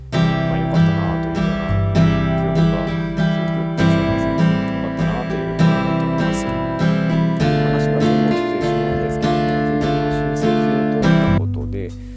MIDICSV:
0, 0, Header, 1, 2, 480
1, 0, Start_track
1, 0, Tempo, 605449
1, 109, Time_signature, 3, 2, 24, 8
1, 9022, End_track
2, 0, Start_track
2, 0, Title_t, "Steel-string acoustic guitar"
2, 0, Program_c, 0, 25
2, 98, Note_on_c, 0, 48, 70
2, 103, Note_on_c, 0, 52, 65
2, 108, Note_on_c, 0, 55, 69
2, 111, Note_on_c, 0, 64, 65
2, 112, Note_on_c, 0, 67, 76
2, 583, Note_off_c, 0, 52, 0
2, 585, Note_off_c, 0, 48, 0
2, 586, Note_on_c, 0, 52, 50
2, 592, Note_off_c, 0, 55, 0
2, 595, Note_off_c, 0, 64, 0
2, 595, Note_on_c, 0, 55, 55
2, 598, Note_on_c, 0, 64, 54
2, 604, Note_off_c, 0, 67, 0
2, 607, Note_on_c, 0, 67, 63
2, 1064, Note_off_c, 0, 52, 0
2, 1068, Note_on_c, 0, 52, 58
2, 1073, Note_off_c, 0, 55, 0
2, 1076, Note_on_c, 0, 55, 62
2, 1083, Note_off_c, 0, 64, 0
2, 1086, Note_on_c, 0, 64, 62
2, 1087, Note_off_c, 0, 67, 0
2, 1090, Note_on_c, 0, 67, 64
2, 1545, Note_on_c, 0, 48, 79
2, 1547, Note_off_c, 0, 52, 0
2, 1548, Note_off_c, 0, 55, 0
2, 1550, Note_on_c, 0, 52, 69
2, 1551, Note_on_c, 0, 55, 70
2, 1552, Note_off_c, 0, 64, 0
2, 1555, Note_on_c, 0, 64, 76
2, 1559, Note_off_c, 0, 67, 0
2, 1562, Note_on_c, 0, 67, 85
2, 2015, Note_off_c, 0, 52, 0
2, 2024, Note_off_c, 0, 55, 0
2, 2024, Note_on_c, 0, 52, 54
2, 2030, Note_off_c, 0, 48, 0
2, 2032, Note_off_c, 0, 64, 0
2, 2034, Note_on_c, 0, 55, 53
2, 2038, Note_off_c, 0, 67, 0
2, 2041, Note_on_c, 0, 64, 60
2, 2049, Note_on_c, 0, 67, 61
2, 2264, Note_off_c, 0, 67, 0
2, 2269, Note_off_c, 0, 52, 0
2, 2274, Note_off_c, 0, 55, 0
2, 2274, Note_on_c, 0, 67, 43
2, 2276, Note_off_c, 0, 64, 0
2, 2285, Note_on_c, 0, 64, 43
2, 2298, Note_on_c, 0, 55, 36
2, 2511, Note_off_c, 0, 55, 0
2, 2511, Note_on_c, 0, 52, 50
2, 2514, Note_off_c, 0, 67, 0
2, 2516, Note_off_c, 0, 64, 0
2, 2520, Note_on_c, 0, 55, 53
2, 2526, Note_on_c, 0, 64, 50
2, 2533, Note_on_c, 0, 67, 64
2, 2989, Note_off_c, 0, 52, 0
2, 2993, Note_off_c, 0, 55, 0
2, 2993, Note_on_c, 0, 48, 67
2, 2999, Note_on_c, 0, 52, 77
2, 3001, Note_off_c, 0, 64, 0
2, 3002, Note_on_c, 0, 55, 76
2, 3004, Note_off_c, 0, 67, 0
2, 3007, Note_on_c, 0, 60, 84
2, 3012, Note_on_c, 0, 64, 81
2, 3463, Note_off_c, 0, 52, 0
2, 3470, Note_off_c, 0, 55, 0
2, 3472, Note_on_c, 0, 52, 60
2, 3474, Note_off_c, 0, 48, 0
2, 3475, Note_off_c, 0, 60, 0
2, 3480, Note_on_c, 0, 55, 58
2, 3484, Note_off_c, 0, 64, 0
2, 3485, Note_on_c, 0, 60, 65
2, 3493, Note_on_c, 0, 64, 69
2, 3942, Note_off_c, 0, 52, 0
2, 3952, Note_on_c, 0, 52, 56
2, 3953, Note_off_c, 0, 55, 0
2, 3958, Note_off_c, 0, 60, 0
2, 3962, Note_on_c, 0, 55, 54
2, 3964, Note_off_c, 0, 64, 0
2, 3968, Note_on_c, 0, 60, 58
2, 3974, Note_on_c, 0, 64, 66
2, 4421, Note_off_c, 0, 52, 0
2, 4428, Note_off_c, 0, 55, 0
2, 4429, Note_on_c, 0, 48, 78
2, 4431, Note_on_c, 0, 52, 76
2, 4433, Note_off_c, 0, 60, 0
2, 4436, Note_off_c, 0, 64, 0
2, 4438, Note_on_c, 0, 55, 74
2, 4443, Note_on_c, 0, 60, 88
2, 4446, Note_on_c, 0, 64, 79
2, 4892, Note_off_c, 0, 52, 0
2, 4900, Note_off_c, 0, 55, 0
2, 4901, Note_on_c, 0, 52, 60
2, 4906, Note_off_c, 0, 60, 0
2, 4910, Note_on_c, 0, 55, 56
2, 4912, Note_off_c, 0, 48, 0
2, 4912, Note_off_c, 0, 64, 0
2, 4916, Note_on_c, 0, 60, 59
2, 4922, Note_on_c, 0, 64, 61
2, 5373, Note_off_c, 0, 52, 0
2, 5382, Note_off_c, 0, 55, 0
2, 5382, Note_on_c, 0, 52, 58
2, 5390, Note_off_c, 0, 60, 0
2, 5392, Note_on_c, 0, 55, 57
2, 5398, Note_off_c, 0, 64, 0
2, 5400, Note_on_c, 0, 60, 69
2, 5407, Note_on_c, 0, 64, 62
2, 5615, Note_off_c, 0, 64, 0
2, 5624, Note_on_c, 0, 64, 52
2, 5626, Note_off_c, 0, 60, 0
2, 5628, Note_off_c, 0, 52, 0
2, 5633, Note_off_c, 0, 55, 0
2, 5635, Note_on_c, 0, 60, 44
2, 5648, Note_on_c, 0, 55, 38
2, 5864, Note_on_c, 0, 50, 76
2, 5868, Note_off_c, 0, 55, 0
2, 5869, Note_off_c, 0, 64, 0
2, 5871, Note_off_c, 0, 60, 0
2, 5871, Note_on_c, 0, 57, 72
2, 5874, Note_on_c, 0, 62, 84
2, 5882, Note_on_c, 0, 65, 79
2, 6334, Note_off_c, 0, 50, 0
2, 6343, Note_off_c, 0, 57, 0
2, 6344, Note_on_c, 0, 50, 60
2, 6353, Note_on_c, 0, 57, 63
2, 6354, Note_off_c, 0, 62, 0
2, 6357, Note_off_c, 0, 65, 0
2, 6362, Note_on_c, 0, 62, 67
2, 6369, Note_on_c, 0, 65, 64
2, 6577, Note_off_c, 0, 65, 0
2, 6587, Note_on_c, 0, 65, 52
2, 6588, Note_off_c, 0, 50, 0
2, 6589, Note_off_c, 0, 62, 0
2, 6593, Note_off_c, 0, 57, 0
2, 6599, Note_on_c, 0, 62, 40
2, 6609, Note_on_c, 0, 57, 40
2, 6823, Note_off_c, 0, 57, 0
2, 6824, Note_on_c, 0, 50, 58
2, 6829, Note_off_c, 0, 62, 0
2, 6829, Note_off_c, 0, 65, 0
2, 6833, Note_on_c, 0, 57, 62
2, 6839, Note_on_c, 0, 62, 62
2, 6845, Note_on_c, 0, 65, 57
2, 7303, Note_off_c, 0, 50, 0
2, 7305, Note_off_c, 0, 57, 0
2, 7312, Note_off_c, 0, 62, 0
2, 7312, Note_on_c, 0, 50, 75
2, 7314, Note_on_c, 0, 57, 70
2, 7316, Note_off_c, 0, 65, 0
2, 7322, Note_on_c, 0, 62, 78
2, 7325, Note_on_c, 0, 65, 87
2, 7767, Note_off_c, 0, 50, 0
2, 7777, Note_on_c, 0, 50, 63
2, 7778, Note_off_c, 0, 57, 0
2, 7782, Note_off_c, 0, 62, 0
2, 7787, Note_on_c, 0, 57, 64
2, 7790, Note_off_c, 0, 65, 0
2, 7792, Note_on_c, 0, 62, 59
2, 7799, Note_on_c, 0, 65, 71
2, 8247, Note_off_c, 0, 50, 0
2, 8256, Note_off_c, 0, 57, 0
2, 8257, Note_on_c, 0, 50, 61
2, 8265, Note_off_c, 0, 62, 0
2, 8266, Note_on_c, 0, 57, 62
2, 8270, Note_off_c, 0, 65, 0
2, 8274, Note_on_c, 0, 62, 64
2, 8280, Note_on_c, 0, 65, 61
2, 8739, Note_on_c, 0, 48, 69
2, 8742, Note_off_c, 0, 50, 0
2, 8745, Note_on_c, 0, 52, 75
2, 8746, Note_off_c, 0, 57, 0
2, 8749, Note_on_c, 0, 55, 83
2, 8751, Note_off_c, 0, 62, 0
2, 8751, Note_off_c, 0, 65, 0
2, 8754, Note_on_c, 0, 60, 80
2, 8754, Note_on_c, 0, 64, 80
2, 9022, Note_off_c, 0, 48, 0
2, 9022, Note_off_c, 0, 52, 0
2, 9022, Note_off_c, 0, 55, 0
2, 9022, Note_off_c, 0, 60, 0
2, 9022, Note_off_c, 0, 64, 0
2, 9022, End_track
0, 0, End_of_file